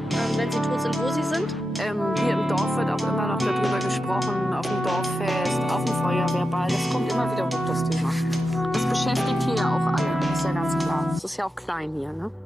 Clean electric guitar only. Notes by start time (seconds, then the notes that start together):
0.10 D3 F#3 C4 E4
2.16 D3 F#3 C4 E4
3.39 C3 A3 B3 F#4
5.45 C3 A3 B3 F#4
6.68 C3 A3 B3 F#4
8.74 C3 A3 B3 F#5
9.97 D3 F#3 C4 E4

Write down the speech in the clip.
Ähm, wenn sie tot sind, wo sie sind. Ähm, hier im Dorf wird auch immer noch darüber gesprochen, auf dem Dorffest, auf dem Feuerwehrball. Das kommt immer wieder hoch, das Thema. Das beschäftigt hier ja auch alle, ist ja ganz klar. Es ist ja auch klein hier, ne?